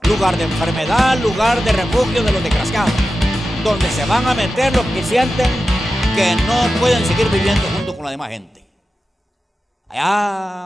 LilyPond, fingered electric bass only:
\new Staff \with { instrumentName = "Fingered electric bass" } { \clef bass \time 4/4 \key e \phrygian \tempo 4 = 128 a,,16 a,,16 a,,16 a,,16 a,,16 a,,16 r16 a,,16 a,,16 a,,16 a,,16 r16 a,,16 a,,16 b,,16 a,,16 | a,,16 a,,16 a,,16 d,16 a,,16 a,,16 a,,16 a,,16 a,,16 c,16 a,,16 g,16 a,,16 a,,16 a,,16 a,,16 | a,,16 a,,16 a,,16 a,,16 a,,16 a,,16 r16 a,,16 a,,16 a,,16 a,,16 r16 a,,16 a,,16 b,,16 a,,16 | b,,16 a,,16 c,16 a,8. d,8 e,4 a,,8 g,8 |
a,,8 r2. r8 | }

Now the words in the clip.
lugar de enfermedad, lugar de refugio de los desgraciados, donde se van a meter los que sienten que no pueden seguir viviendo junto con la demás gente. Allá